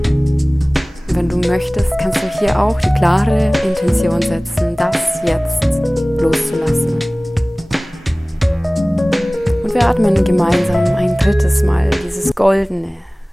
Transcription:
Already playing: G#4
0.04 C#2 E3 B3 D#4, kick, closed hi-hat, maracas
0.26 maracas
0.39 shaker, maracas
0.61 high conga, maracas
0.75 snare, closed hi-hat, high conga, maracas
0.95 maracas
1.09 B1 E3 B3 D#4, low conga, shaker, maracas
1.31 maracas
1.43 B4, closed hi-hat, maracas
1.67 maracas
1.79 kick, shaker, maracas
1.92 E5
2.00 high conga, maracas
2.13 snare, closed hi-hat, low conga, maracas
2.34 D#5, high conga, maracas
2.47 C2, closed hi-hat, high conga, low conga, maracas, shaker
2.70 maracas
2.83 C#2 F#5, kick, closed hi-hat, maracas
3.05 maracas
3.18 shaker, maracas
3.30 D5
3.40 high conga, maracas
3.53 C#5, snare, closed hi-hat, high conga, maracas
3.75 B4, maracas
3.87 A#1 G#3 A#3 E4, kick, low conga, shaker, maracas
4.00 C#5
4.10 maracas
4.22 closed hi-hat, maracas
4.45 maracas
4.57 D#5, kick, shaker, maracas
4.78 E5, high conga, maracas
4.92 snare, closed hi-hat, low conga, maracas
5.15 high conga, maracas
5.27 A#1 D#5, closed hi-hat, high conga, low conga, shaker, maracas
5.49 maracas
5.61 B1 D#3 A#3 C#4 C#5, kick, closed hi-hat, maracas
5.84 B4, maracas
5.96 A#4, shaker, maracas
6.19 A#4, high conga, maracas
6.32 G#4, snare, closed hi-hat, high conga, maracas
6.54 A#4, maracas
6.67 A#1 D#3 A#3 C#4, low conga, shaker, maracas
6.89 maracas
7.01 closed hi-hat, maracas
7.25 maracas
7.37 kick, maracas, shaker
7.58 high conga, maracas
7.71 snare, closed hi-hat, low conga, maracas
7.93 high conga, maracas
8.06 D#2, closed hi-hat, high conga, low conga, shaker, maracas
8.28 maracas
8.41 E2 C#5, kick, closed hi-hat, maracas
8.64 D#5, maracas
8.76 F#3 G#3 C#4, shaker, maracas
8.98 C#5, high conga, maracas
9.12 B4, snare, closed hi-hat, high conga, maracas
9.33 A#4, maracas
9.46 E2, kick, low conga, shaker, maracas
9.68 G#4, maracas
9.80 E3 B4, kick, closed hi-hat, maracas
10.04 C#5, maracas
10.16 E2 F#3 G#3 C#4 B4, kick, maracas, shaker
10.38 high conga, maracas
10.50 G#2 C#5, snare, closed hi-hat, low conga, maracas
10.73 E5, high conga, maracas
10.85 C2, high conga, low conga, maracas, shaker
11.08 maracas
11.21 C#2 G#4, kick, closed hi-hat
11.55 shaker
11.92 snare, closed hi-hat
12.24 B1 D#3 B3 C#4 G#4, shaker

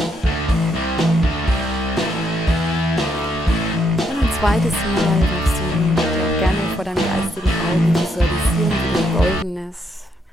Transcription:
0.24 D2 D3 A3 D4, kick
0.48 A1 A2 E3, kick, open hi-hat
0.72 C2 C3 G3 C4
0.98 A1 A2 E3, snare, open hi-hat
1.22 D2 D3 A3 D4, kick
1.47 C2 C3 G3 C4, kick, open hi-hat
1.97 A1 A2 E3 A3, snare, open hi-hat
2.47 E2 E3 B3 E4, kick, open hi-hat
2.97 D2 D3 A3 D4, snare, open hi-hat
3.46 A1 A2 E3, kick, open hi-hat
3.50 A3
3.72 A1 A2 E3
3.98 snare, open hi-hat
4.22 D2 D3 A3 D4, kick
4.46 A1 A2 E3, kick, open hi-hat
4.71 C2 C3 G3 C4
4.96 A1 A2 E3, snare, open hi-hat
5.22 D2 D3 A3 D4, kick
5.45 kick, open hi-hat
5.71 A1 A2 E3
5.97 D#2 D#3 A#3 D#4, snare, open hi-hat
6.46 A1 A2 E3 A3, kick, open hi-hat
6.70 muted picked electric bass stroke, muted distorted electric guitar stroke
6.95 G1 G2 D3 G3, snare, open hi-hat
7.22 muted picked electric bass stroke, muted distorted electric guitar stroke
7.45 A1 A2 E3 A3, kick, open hi-hat
7.70 A1 A2 E3
7.94 snare, open hi-hat
8.20 D2 D3 A3 D4, kick
8.44 A1 A2 E3, kick, open hi-hat
8.69 C2 C3 G3 C4
8.94 A1 A2 E3, snare, open hi-hat
9.19 D2 D3 A3 D4, kick

